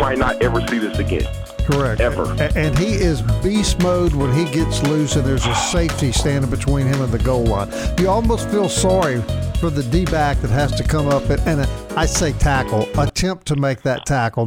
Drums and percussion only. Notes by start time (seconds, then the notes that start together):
0.02 closed hi-hat
0.16 closed hi-hat
0.29 closed hi-hat
0.42 closed hi-hat
0.55 closed hi-hat
0.68 snare, clap
0.81 closed hi-hat
0.94 closed hi-hat
1.07 closed hi-hat
1.20 kick, closed hi-hat
1.33 closed hi-hat
1.46 closed hi-hat
1.59 kick, closed hi-hat
1.72 snare, clap
1.85 closed hi-hat
1.98 kick, closed hi-hat
2.11 closed hi-hat
2.24 closed hi-hat
2.37 closed hi-hat
2.50 kick, closed hi-hat
2.63 closed hi-hat
2.77 snare, clap
2.89 closed hi-hat
3.02 kick, closed hi-hat
3.16 closed hi-hat
3.29 kick, closed hi-hat
3.42 closed hi-hat
3.54 closed hi-hat
3.68 kick, closed hi-hat
3.81 snare, clap
3.94 closed hi-hat
4.07 kick, closed hi-hat
4.20 closed hi-hat
4.33 closed hi-hat
4.46 closed hi-hat
4.59 closed hi-hat
4.72 closed hi-hat
4.85 snare, clap
4.98 closed hi-hat
5.11 closed hi-hat
5.25 closed hi-hat
5.37 kick, closed hi-hat
5.50 closed hi-hat
5.63 closed hi-hat
5.76 kick, closed hi-hat
5.90 snare, clap
6.03 closed hi-hat
6.16 kick, closed hi-hat
6.29 closed hi-hat
6.42 closed hi-hat
6.55 closed hi-hat
6.68 kick, closed hi-hat
6.81 closed hi-hat
6.94 snare, clap
7.07 closed hi-hat
7.20 kick, open hi-hat
7.33 closed hi-hat
7.46 kick, closed hi-hat
7.59 closed hi-hat
7.72 closed hi-hat
7.85 kick, closed hi-hat
7.98 snare, clap
8.11 closed hi-hat
8.24 kick, closed hi-hat
8.37 closed hi-hat
8.51 closed hi-hat
8.63 closed hi-hat
8.76 closed hi-hat
8.89 closed hi-hat
9.03 snare, clap
9.16 closed hi-hat
9.28 closed hi-hat
9.42 closed hi-hat
9.55 kick, closed hi-hat
9.68 closed hi-hat
9.81 closed hi-hat
9.94 kick, closed hi-hat
10.07 snare, clap
10.20 closed hi-hat
10.33 kick, closed hi-hat
10.46 closed hi-hat
10.59 closed hi-hat
10.72 closed hi-hat
10.85 kick, closed hi-hat
10.98 closed hi-hat
11.11 snare, clap
11.24 closed hi-hat
11.37 kick, closed hi-hat
11.51 closed hi-hat
11.63 kick, closed hi-hat
11.77 closed hi-hat
11.89 closed hi-hat
12.03 kick, closed hi-hat
12.16 snare, clap
12.29 closed hi-hat
12.42 kick, closed hi-hat
12.55 closed hi-hat
12.68 closed hi-hat
12.81 closed hi-hat
12.94 closed hi-hat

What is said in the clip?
might not ever see this again Correct. Ever. And he is beast mode when he gets loose, and there's a safety standing between him and the goal line. You almost feel sorry for the D back that has to come up and, and uh, I say tackle, attempt to make that tackle.